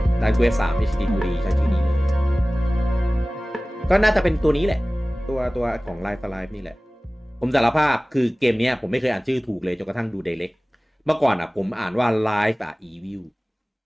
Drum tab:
HH |--x---x---x---x-|----------------|----------------|----------------|
SD |--------r-------|--------r-------|--------r-------|--------r-------|
T2 |-------o---o----|----------------|----------------|----------------|
BD |o----o----------|o---------o--o--|o----o----------|o---------o--o--|

HH |----------------|
SD |--------r-------|
T2 |----------------|
BD |o----o----------|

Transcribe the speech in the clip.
Dragon Quest สาม HD 2D ใช้ชื่อนี้เลย ก็น่าจะเป็นตัวนี้แหละ ตัวตัวของ Live A Live นี่แหละ ผมสารภาพคือเกมเนี้ย ผมไม่เคยอ่านชื่อถูกเลยจนกระทั่งดู Direct เมื่อก่อนอะ ผมอ่านว่า Life อะ Evil